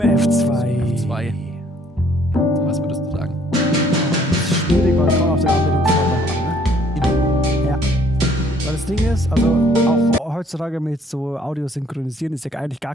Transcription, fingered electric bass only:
0, 0, Header, 1, 2, 480
1, 0, Start_track
1, 0, Tempo, 777202
1, 20, Time_signature, 6, 3, 24, 8
1, 6288, End_track
2, 0, Start_track
2, 0, Title_t, "Fingered electric bass"
2, 0, Program_c, 0, 33
2, 24, Note_on_c, 0, 31, 85
2, 475, Note_off_c, 0, 31, 0
2, 501, Note_on_c, 0, 31, 88
2, 1193, Note_off_c, 0, 31, 0
2, 1216, Note_on_c, 0, 29, 74
2, 1442, Note_off_c, 0, 29, 0
2, 1454, Note_on_c, 0, 31, 90
2, 1911, Note_off_c, 0, 31, 0
2, 1935, Note_on_c, 0, 31, 79
2, 2636, Note_off_c, 0, 31, 0
2, 2661, Note_on_c, 0, 31, 69
2, 2889, Note_off_c, 0, 31, 0
2, 2902, Note_on_c, 0, 29, 83
2, 3363, Note_off_c, 0, 29, 0
2, 3386, Note_on_c, 0, 29, 90
2, 4084, Note_off_c, 0, 29, 0
2, 4112, Note_on_c, 0, 34, 74
2, 4337, Note_off_c, 0, 34, 0
2, 4348, Note_on_c, 0, 36, 87
2, 4804, Note_off_c, 0, 36, 0
2, 4829, Note_on_c, 0, 36, 94
2, 5522, Note_off_c, 0, 36, 0
2, 5546, Note_on_c, 0, 29, 84
2, 5771, Note_off_c, 0, 29, 0
2, 5785, Note_on_c, 0, 31, 89
2, 6237, Note_off_c, 0, 31, 0
2, 6262, Note_on_c, 0, 31, 96
2, 6288, Note_off_c, 0, 31, 0
2, 6288, End_track
0, 0, End_of_file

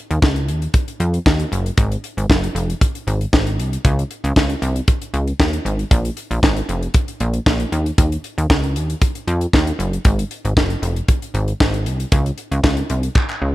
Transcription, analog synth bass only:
0, 0, Header, 1, 2, 480
1, 0, Start_track
1, 0, Tempo, 517241
1, 1647, Time_signature, 4, 2, 24, 8
1, 12571, End_track
2, 0, Start_track
2, 0, Title_t, "Analog synth bass"
2, 0, Program_c, 0, 38
2, 98, Note_on_c, 0, 39, 98
2, 180, Note_off_c, 0, 39, 0
2, 206, Note_on_c, 0, 37, 98
2, 450, Note_on_c, 0, 39, 99
2, 464, Note_off_c, 0, 37, 0
2, 626, Note_off_c, 0, 39, 0
2, 927, Note_on_c, 0, 41, 97
2, 1104, Note_off_c, 0, 41, 0
2, 1169, Note_on_c, 0, 39, 94
2, 1345, Note_off_c, 0, 39, 0
2, 1409, Note_on_c, 0, 30, 90
2, 1585, Note_off_c, 0, 30, 0
2, 1650, Note_on_c, 0, 32, 108
2, 1826, Note_off_c, 0, 32, 0
2, 2017, Note_on_c, 0, 32, 90
2, 2099, Note_off_c, 0, 32, 0
2, 2131, Note_on_c, 0, 30, 104
2, 2306, Note_off_c, 0, 30, 0
2, 2366, Note_on_c, 0, 29, 95
2, 2543, Note_off_c, 0, 29, 0
2, 2850, Note_on_c, 0, 32, 108
2, 3025, Note_off_c, 0, 32, 0
2, 3089, Note_on_c, 0, 32, 100
2, 3327, Note_on_c, 0, 36, 89
2, 3341, Note_off_c, 0, 32, 0
2, 3504, Note_off_c, 0, 36, 0
2, 3571, Note_on_c, 0, 37, 110
2, 3746, Note_off_c, 0, 37, 0
2, 3934, Note_on_c, 0, 37, 99
2, 4017, Note_off_c, 0, 37, 0
2, 4048, Note_on_c, 0, 37, 89
2, 4224, Note_off_c, 0, 37, 0
2, 4288, Note_on_c, 0, 36, 95
2, 4464, Note_off_c, 0, 36, 0
2, 4767, Note_on_c, 0, 37, 98
2, 4943, Note_off_c, 0, 37, 0
2, 5008, Note_on_c, 0, 39, 101
2, 5184, Note_off_c, 0, 39, 0
2, 5245, Note_on_c, 0, 32, 100
2, 5422, Note_off_c, 0, 32, 0
2, 5485, Note_on_c, 0, 34, 109
2, 5662, Note_off_c, 0, 34, 0
2, 5853, Note_on_c, 0, 34, 100
2, 5937, Note_off_c, 0, 34, 0
2, 5965, Note_on_c, 0, 32, 102
2, 6143, Note_off_c, 0, 32, 0
2, 6206, Note_on_c, 0, 29, 84
2, 6383, Note_off_c, 0, 29, 0
2, 6687, Note_on_c, 0, 34, 95
2, 6863, Note_off_c, 0, 34, 0
2, 6926, Note_on_c, 0, 34, 104
2, 7103, Note_off_c, 0, 34, 0
2, 7168, Note_on_c, 0, 39, 99
2, 7344, Note_off_c, 0, 39, 0
2, 7407, Note_on_c, 0, 39, 94
2, 7583, Note_off_c, 0, 39, 0
2, 7775, Note_on_c, 0, 39, 98
2, 7857, Note_off_c, 0, 39, 0
2, 7887, Note_on_c, 0, 37, 94
2, 8128, Note_on_c, 0, 39, 90
2, 8142, Note_off_c, 0, 37, 0
2, 8304, Note_off_c, 0, 39, 0
2, 8607, Note_on_c, 0, 41, 96
2, 8784, Note_off_c, 0, 41, 0
2, 8848, Note_on_c, 0, 39, 99
2, 9024, Note_off_c, 0, 39, 0
2, 9085, Note_on_c, 0, 30, 84
2, 9262, Note_off_c, 0, 30, 0
2, 9327, Note_on_c, 0, 32, 104
2, 9503, Note_off_c, 0, 32, 0
2, 9695, Note_on_c, 0, 32, 100
2, 9778, Note_off_c, 0, 32, 0
2, 9807, Note_on_c, 0, 30, 106
2, 9983, Note_off_c, 0, 30, 0
2, 10045, Note_on_c, 0, 29, 96
2, 10222, Note_off_c, 0, 29, 0
2, 10524, Note_on_c, 0, 32, 104
2, 10702, Note_off_c, 0, 32, 0
2, 10768, Note_on_c, 0, 32, 101
2, 11007, Note_on_c, 0, 36, 88
2, 11020, Note_off_c, 0, 32, 0
2, 11183, Note_off_c, 0, 36, 0
2, 11248, Note_on_c, 0, 37, 101
2, 11424, Note_off_c, 0, 37, 0
2, 11614, Note_on_c, 0, 37, 100
2, 11697, Note_off_c, 0, 37, 0
2, 11725, Note_on_c, 0, 37, 102
2, 11903, Note_off_c, 0, 37, 0
2, 11971, Note_on_c, 0, 36, 94
2, 12146, Note_off_c, 0, 36, 0
2, 12451, Note_on_c, 0, 37, 96
2, 12571, Note_off_c, 0, 37, 0
2, 12571, End_track
0, 0, End_of_file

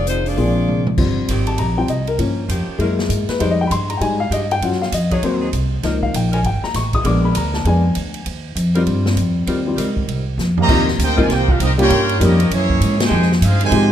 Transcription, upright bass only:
0, 0, Header, 1, 3, 480
1, 0, Start_track
1, 0, Key_signature, -3, "major"
1, 0, Tempo, 303337
1, 1549, Time_signature, 4, 2, 24, 8
1, 22013, End_track
2, 0, Start_track
2, 0, Title_t, "Upright bass"
2, 0, Program_c, 0, 32
2, 0, Note_on_c, 0, 29, 85
2, 537, Note_off_c, 0, 29, 0
2, 585, Note_on_c, 0, 34, 89
2, 1499, Note_off_c, 0, 34, 0
2, 1546, Note_on_c, 0, 31, 75
2, 2013, Note_off_c, 0, 31, 0
2, 2032, Note_on_c, 0, 32, 88
2, 2496, Note_off_c, 0, 32, 0
2, 2506, Note_on_c, 0, 34, 82
2, 2968, Note_off_c, 0, 34, 0
2, 2978, Note_on_c, 0, 36, 82
2, 3450, Note_off_c, 0, 36, 0
2, 3459, Note_on_c, 0, 43, 81
2, 3925, Note_off_c, 0, 43, 0
2, 3934, Note_on_c, 0, 41, 85
2, 4221, Note_off_c, 0, 41, 0
2, 4405, Note_on_c, 0, 42, 94
2, 4884, Note_off_c, 0, 42, 0
2, 4894, Note_on_c, 0, 44, 81
2, 5181, Note_off_c, 0, 44, 0
2, 5383, Note_on_c, 0, 41, 90
2, 5854, Note_off_c, 0, 41, 0
2, 5865, Note_on_c, 0, 43, 94
2, 6328, Note_off_c, 0, 43, 0
2, 6337, Note_on_c, 0, 44, 85
2, 6801, Note_off_c, 0, 44, 0
2, 6811, Note_on_c, 0, 43, 88
2, 7288, Note_off_c, 0, 43, 0
2, 7296, Note_on_c, 0, 42, 77
2, 7771, Note_off_c, 0, 42, 0
2, 7784, Note_on_c, 0, 41, 87
2, 8255, Note_off_c, 0, 41, 0
2, 8263, Note_on_c, 0, 39, 83
2, 8734, Note_off_c, 0, 39, 0
2, 8750, Note_on_c, 0, 36, 87
2, 9217, Note_off_c, 0, 36, 0
2, 9231, Note_on_c, 0, 37, 91
2, 9698, Note_off_c, 0, 37, 0
2, 9719, Note_on_c, 0, 34, 85
2, 10167, Note_off_c, 0, 34, 0
2, 10177, Note_on_c, 0, 32, 85
2, 10463, Note_off_c, 0, 32, 0
2, 10667, Note_on_c, 0, 33, 88
2, 11136, Note_off_c, 0, 33, 0
2, 11143, Note_on_c, 0, 34, 86
2, 11613, Note_off_c, 0, 34, 0
2, 11626, Note_on_c, 0, 38, 93
2, 12095, Note_off_c, 0, 38, 0
2, 12101, Note_on_c, 0, 41, 93
2, 12572, Note_off_c, 0, 41, 0
2, 12598, Note_on_c, 0, 38, 84
2, 13060, Note_off_c, 0, 38, 0
2, 13072, Note_on_c, 0, 39, 84
2, 13528, Note_off_c, 0, 39, 0
2, 13538, Note_on_c, 0, 41, 97
2, 14010, Note_off_c, 0, 41, 0
2, 14029, Note_on_c, 0, 43, 91
2, 14495, Note_off_c, 0, 43, 0
2, 14502, Note_on_c, 0, 41, 92
2, 14972, Note_off_c, 0, 41, 0
2, 14987, Note_on_c, 0, 39, 83
2, 15454, Note_off_c, 0, 39, 0
2, 15464, Note_on_c, 0, 37, 85
2, 15927, Note_off_c, 0, 37, 0
2, 15937, Note_on_c, 0, 36, 80
2, 16409, Note_off_c, 0, 36, 0
2, 16420, Note_on_c, 0, 41, 90
2, 16890, Note_off_c, 0, 41, 0
2, 16910, Note_on_c, 0, 39, 82
2, 17375, Note_off_c, 0, 39, 0
2, 17384, Note_on_c, 0, 38, 93
2, 17847, Note_off_c, 0, 38, 0
2, 17856, Note_on_c, 0, 36, 96
2, 18328, Note_off_c, 0, 36, 0
2, 18355, Note_on_c, 0, 36, 92
2, 18817, Note_off_c, 0, 36, 0
2, 18835, Note_on_c, 0, 43, 90
2, 19297, Note_off_c, 0, 43, 0
2, 19309, Note_on_c, 0, 41, 104
2, 19774, Note_off_c, 0, 41, 0
2, 19787, Note_on_c, 0, 42, 96
2, 20253, Note_off_c, 0, 42, 0
2, 20261, Note_on_c, 0, 44, 94
2, 20730, Note_off_c, 0, 44, 0
2, 20739, Note_on_c, 0, 41, 96
2, 21209, Note_off_c, 0, 41, 0
2, 21223, Note_on_c, 0, 43, 97
2, 21691, Note_off_c, 0, 43, 0
2, 21703, Note_on_c, 0, 44, 102
2, 22013, Note_off_c, 0, 44, 0
2, 22013, End_track
3, 0, Start_track
3, 0, Title_t, "Muted upright bass strokes"
3, 4237, Note_on_c, 9, 29, 42
3, 4395, Note_off_c, 9, 29, 0
3, 5192, Note_on_c, 9, 29, 38
3, 5351, Note_off_c, 9, 29, 0
3, 10493, Note_on_c, 9, 29, 39
3, 10652, Note_off_c, 9, 29, 0
3, 22013, End_track
0, 0, End_of_file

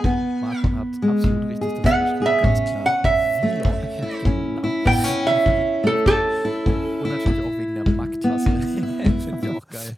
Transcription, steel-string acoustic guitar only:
0, 0, Header, 1, 2, 480
1, 0, Start_track
1, 0, Key_signature, 4, "major"
1, 0, Tempo, 601202
1, 35, Time_signature, 4, 2, 24, 8
1, 7663, End_track
2, 0, Start_track
2, 0, Title_t, "Steel-string acoustic guitar"
2, 0, Program_c, 0, 25
2, 36, Note_on_c, 0, 40, 73
2, 41, Note_on_c, 0, 59, 61
2, 479, Note_off_c, 0, 40, 0
2, 513, Note_on_c, 0, 52, 60
2, 817, Note_on_c, 0, 56, 53
2, 957, Note_off_c, 0, 52, 0
2, 992, Note_on_c, 0, 47, 58
2, 1288, Note_on_c, 0, 68, 59
2, 1437, Note_off_c, 0, 47, 0
2, 1465, Note_off_c, 0, 59, 0
2, 1466, Note_on_c, 0, 52, 62
2, 1474, Note_on_c, 0, 59, 56
2, 1760, Note_off_c, 0, 68, 0
2, 1770, Note_on_c, 0, 68, 58
2, 1914, Note_off_c, 0, 52, 0
2, 1932, Note_off_c, 0, 68, 0
2, 1936, Note_off_c, 0, 56, 0
2, 1942, Note_on_c, 0, 45, 69
2, 1947, Note_off_c, 0, 59, 0
2, 1951, Note_on_c, 0, 61, 61
2, 2392, Note_off_c, 0, 45, 0
2, 2429, Note_on_c, 0, 52, 57
2, 2736, Note_on_c, 0, 57, 56
2, 2876, Note_off_c, 0, 52, 0
2, 2910, Note_on_c, 0, 40, 64
2, 3213, Note_on_c, 0, 64, 60
2, 3356, Note_off_c, 0, 40, 0
2, 3393, Note_off_c, 0, 61, 0
2, 3394, Note_on_c, 0, 52, 58
2, 3402, Note_on_c, 0, 61, 58
2, 3698, Note_off_c, 0, 64, 0
2, 3701, Note_on_c, 0, 64, 65
2, 3838, Note_off_c, 0, 52, 0
2, 3856, Note_off_c, 0, 57, 0
2, 3857, Note_off_c, 0, 61, 0
2, 3873, Note_on_c, 0, 45, 70
2, 3876, Note_on_c, 0, 59, 60
2, 4023, Note_off_c, 0, 59, 0
2, 4023, Note_on_c, 0, 61, 51
2, 4318, Note_off_c, 0, 45, 0
2, 4356, Note_on_c, 0, 52, 54
2, 4660, Note_on_c, 0, 57, 62
2, 4799, Note_off_c, 0, 52, 0
2, 4844, Note_on_c, 0, 40, 55
2, 5144, Note_off_c, 0, 64, 0
2, 5147, Note_on_c, 0, 64, 62
2, 5283, Note_off_c, 0, 40, 0
2, 5315, Note_off_c, 0, 61, 0
2, 5324, Note_on_c, 0, 52, 58
2, 5327, Note_on_c, 0, 61, 59
2, 5624, Note_off_c, 0, 64, 0
2, 5628, Note_on_c, 0, 64, 66
2, 5763, Note_off_c, 0, 52, 0
2, 5777, Note_off_c, 0, 57, 0
2, 5779, Note_off_c, 0, 61, 0
2, 5797, Note_off_c, 0, 64, 0
2, 5800, Note_on_c, 0, 40, 75
2, 5807, Note_on_c, 0, 64, 73
2, 6241, Note_off_c, 0, 40, 0
2, 6277, Note_on_c, 0, 56, 58
2, 6579, Note_on_c, 0, 59, 58
2, 6719, Note_off_c, 0, 56, 0
2, 6753, Note_on_c, 0, 40, 57
2, 7039, Note_off_c, 0, 64, 0
2, 7048, Note_on_c, 0, 64, 61
2, 7197, Note_off_c, 0, 40, 0
2, 7212, Note_off_c, 0, 64, 0
2, 7219, Note_on_c, 0, 56, 63
2, 7222, Note_on_c, 0, 64, 62
2, 7516, Note_off_c, 0, 64, 0
2, 7526, Note_on_c, 0, 64, 66
2, 7663, Note_off_c, 0, 56, 0
2, 7663, Note_off_c, 0, 59, 0
2, 7663, Note_off_c, 0, 64, 0
2, 7663, End_track
0, 0, End_of_file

